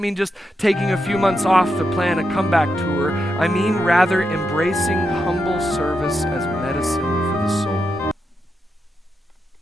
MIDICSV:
0, 0, Header, 1, 5, 480
1, 0, Start_track
1, 0, Key_signature, -3, "minor"
1, 0, Tempo, 669643
1, 518, Time_signature, 3, 2, 24, 8
1, 2438, Tempo, 657174
1, 5879, End_track
2, 0, Start_track
2, 0, Title_t, "Oboe"
2, 0, Program_c, 0, 68
2, 513, Note_on_c, 0, 79, 75
2, 739, Note_off_c, 0, 79, 0
2, 759, Note_on_c, 0, 77, 69
2, 987, Note_on_c, 0, 75, 72
2, 998, Note_off_c, 0, 77, 0
2, 1227, Note_off_c, 0, 75, 0
2, 1232, Note_on_c, 0, 74, 68
2, 1474, Note_on_c, 0, 72, 67
2, 1485, Note_off_c, 0, 74, 0
2, 1594, Note_off_c, 0, 72, 0
2, 1600, Note_on_c, 0, 75, 66
2, 1715, Note_off_c, 0, 75, 0
2, 1721, Note_on_c, 0, 74, 73
2, 1843, Note_on_c, 0, 72, 66
2, 1854, Note_off_c, 0, 74, 0
2, 1960, Note_off_c, 0, 72, 0
2, 1965, Note_on_c, 0, 70, 71
2, 2196, Note_off_c, 0, 70, 0
2, 2204, Note_on_c, 0, 68, 70
2, 2436, Note_on_c, 0, 72, 72
2, 2447, Note_off_c, 0, 68, 0
2, 2680, Note_on_c, 0, 70, 74
2, 2691, Note_off_c, 0, 72, 0
2, 2916, Note_off_c, 0, 70, 0
2, 2920, Note_on_c, 0, 68, 71
2, 3392, Note_off_c, 0, 68, 0
2, 3400, Note_on_c, 0, 80, 89
2, 3644, Note_on_c, 0, 79, 72
2, 3655, Note_off_c, 0, 80, 0
2, 3886, Note_on_c, 0, 77, 82
2, 3897, Note_off_c, 0, 79, 0
2, 4125, Note_on_c, 0, 75, 74
2, 4136, Note_off_c, 0, 77, 0
2, 4358, Note_off_c, 0, 75, 0
2, 4362, Note_on_c, 0, 74, 73
2, 4416, Note_off_c, 0, 74, 0
2, 4489, Note_on_c, 0, 79, 75
2, 4606, Note_on_c, 0, 77, 83
2, 4617, Note_off_c, 0, 79, 0
2, 4719, Note_off_c, 0, 77, 0
2, 4724, Note_on_c, 0, 75, 77
2, 4841, Note_on_c, 0, 74, 87
2, 4852, Note_off_c, 0, 75, 0
2, 5080, Note_off_c, 0, 74, 0
2, 5085, Note_on_c, 0, 72, 75
2, 5311, Note_off_c, 0, 72, 0
2, 5316, Note_on_c, 0, 75, 89
2, 5551, Note_on_c, 0, 74, 80
2, 5562, Note_off_c, 0, 75, 0
2, 5786, Note_off_c, 0, 74, 0
2, 5790, Note_on_c, 0, 72, 91
2, 5879, Note_off_c, 0, 72, 0
2, 5879, End_track
3, 0, Start_track
3, 0, Title_t, "Flute"
3, 0, Program_c, 1, 73
3, 996, Note_on_c, 1, 65, 59
3, 1481, Note_on_c, 1, 63, 49
3, 1491, Note_off_c, 1, 65, 0
3, 1965, Note_on_c, 1, 65, 59
3, 1976, Note_off_c, 1, 63, 0
3, 2439, Note_on_c, 1, 68, 59
3, 2450, Note_off_c, 1, 65, 0
3, 2921, Note_off_c, 1, 68, 0
3, 2927, Note_on_c, 1, 72, 66
3, 3396, Note_off_c, 1, 72, 0
3, 3407, Note_on_c, 1, 65, 62
3, 4348, Note_off_c, 1, 65, 0
3, 4366, Note_on_c, 1, 65, 64
3, 4840, Note_on_c, 1, 67, 71
3, 4851, Note_off_c, 1, 65, 0
3, 5595, Note_off_c, 1, 67, 0
3, 5793, Note_on_c, 1, 63, 66
3, 5879, Note_off_c, 1, 63, 0
3, 5879, End_track
4, 0, Start_track
4, 0, Title_t, "Pipe organ"
4, 0, Program_c, 2, 19
4, 482, Note_on_c, 2, 60, 39
4, 494, Note_on_c, 2, 63, 38
4, 504, Note_on_c, 2, 67, 40
4, 517, Note_on_c, 2, 48, 43
4, 733, Note_off_c, 2, 48, 0
4, 753, Note_on_c, 2, 46, 47
4, 971, Note_off_c, 2, 46, 0
4, 991, Note_on_c, 2, 44, 48
4, 1209, Note_off_c, 2, 44, 0
4, 1236, Note_on_c, 2, 43, 47
4, 1451, Note_off_c, 2, 43, 0
4, 1470, Note_on_c, 2, 44, 46
4, 1688, Note_off_c, 2, 44, 0
4, 1711, Note_on_c, 2, 43, 44
4, 1907, Note_off_c, 2, 60, 0
4, 1915, Note_off_c, 2, 63, 0
4, 1920, Note_off_c, 2, 67, 0
4, 1921, Note_on_c, 2, 60, 42
4, 1929, Note_off_c, 2, 43, 0
4, 1932, Note_on_c, 2, 65, 43
4, 1957, Note_on_c, 2, 41, 45
4, 2172, Note_off_c, 2, 60, 0
4, 2173, Note_off_c, 2, 41, 0
4, 2194, Note_on_c, 2, 43, 49
4, 2411, Note_off_c, 2, 43, 0
4, 2434, Note_on_c, 2, 44, 48
4, 2653, Note_off_c, 2, 44, 0
4, 2674, Note_on_c, 2, 46, 47
4, 2893, Note_off_c, 2, 46, 0
4, 2917, Note_on_c, 2, 44, 46
4, 3135, Note_off_c, 2, 44, 0
4, 3160, Note_on_c, 2, 43, 50
4, 3360, Note_off_c, 2, 65, 0
4, 3367, Note_on_c, 2, 59, 44
4, 3377, Note_off_c, 2, 43, 0
4, 3380, Note_on_c, 2, 62, 43
4, 3389, Note_on_c, 2, 67, 44
4, 3401, Note_on_c, 2, 41, 46
4, 3619, Note_off_c, 2, 41, 0
4, 3619, Note_off_c, 2, 59, 0
4, 3636, Note_on_c, 2, 39, 52
4, 3857, Note_off_c, 2, 39, 0
4, 3884, Note_on_c, 2, 36, 51
4, 4101, Note_off_c, 2, 36, 0
4, 4115, Note_on_c, 2, 38, 47
4, 4335, Note_off_c, 2, 38, 0
4, 4356, Note_on_c, 2, 39, 50
4, 4575, Note_off_c, 2, 39, 0
4, 4596, Note_on_c, 2, 41, 54
4, 4803, Note_off_c, 2, 62, 0
4, 4808, Note_off_c, 2, 67, 0
4, 4815, Note_off_c, 2, 41, 0
4, 4821, Note_on_c, 2, 63, 45
4, 4835, Note_on_c, 2, 67, 45
4, 4844, Note_on_c, 2, 39, 50
4, 5060, Note_off_c, 2, 39, 0
4, 5088, Note_on_c, 2, 41, 57
4, 5300, Note_off_c, 2, 41, 0
4, 5314, Note_on_c, 2, 44, 56
4, 5531, Note_off_c, 2, 44, 0
4, 5550, Note_on_c, 2, 43, 50
4, 5768, Note_off_c, 2, 43, 0
4, 5786, Note_on_c, 2, 39, 58
4, 5879, Note_off_c, 2, 39, 0
4, 5879, Note_off_c, 2, 63, 0
4, 5879, Note_off_c, 2, 67, 0
4, 5879, End_track
5, 0, Start_track
5, 0, Title_t, "Cello"
5, 0, Program_c, 3, 42
5, 516, Note_on_c, 3, 48, 59
5, 740, Note_off_c, 3, 48, 0
5, 759, Note_on_c, 3, 46, 52
5, 995, Note_on_c, 3, 44, 54
5, 1006, Note_off_c, 3, 46, 0
5, 1232, Note_off_c, 3, 44, 0
5, 1236, Note_on_c, 3, 43, 54
5, 1471, Note_off_c, 3, 43, 0
5, 1477, Note_on_c, 3, 44, 54
5, 1720, Note_on_c, 3, 43, 54
5, 1731, Note_off_c, 3, 44, 0
5, 1957, Note_off_c, 3, 43, 0
5, 1961, Note_on_c, 3, 41, 59
5, 2194, Note_off_c, 3, 41, 0
5, 2203, Note_on_c, 3, 43, 60
5, 2435, Note_off_c, 3, 43, 0
5, 2443, Note_on_c, 3, 44, 59
5, 2685, Note_on_c, 3, 46, 53
5, 2696, Note_off_c, 3, 44, 0
5, 2927, Note_on_c, 3, 44, 51
5, 2938, Note_off_c, 3, 46, 0
5, 3161, Note_off_c, 3, 44, 0
5, 3165, Note_on_c, 3, 43, 54
5, 3399, Note_off_c, 3, 43, 0
5, 3403, Note_on_c, 3, 41, 65
5, 3648, Note_on_c, 3, 39, 61
5, 3659, Note_off_c, 3, 41, 0
5, 3882, Note_off_c, 3, 39, 0
5, 3886, Note_on_c, 3, 36, 62
5, 4126, Note_on_c, 3, 38, 60
5, 4137, Note_off_c, 3, 36, 0
5, 4362, Note_off_c, 3, 38, 0
5, 4366, Note_on_c, 3, 39, 57
5, 4599, Note_off_c, 3, 39, 0
5, 4604, Note_on_c, 3, 41, 61
5, 4839, Note_off_c, 3, 41, 0
5, 4845, Note_on_c, 3, 39, 68
5, 5078, Note_off_c, 3, 39, 0
5, 5082, Note_on_c, 3, 41, 67
5, 5316, Note_off_c, 3, 41, 0
5, 5322, Note_on_c, 3, 44, 69
5, 5552, Note_off_c, 3, 44, 0
5, 5557, Note_on_c, 3, 43, 62
5, 5791, Note_off_c, 3, 43, 0
5, 5797, Note_on_c, 3, 39, 62
5, 5879, Note_off_c, 3, 39, 0
5, 5879, End_track
0, 0, End_of_file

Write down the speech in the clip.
mean just taking a few months off to plan a comeback tour. I mean rather embracing humble service as medicine for the soul.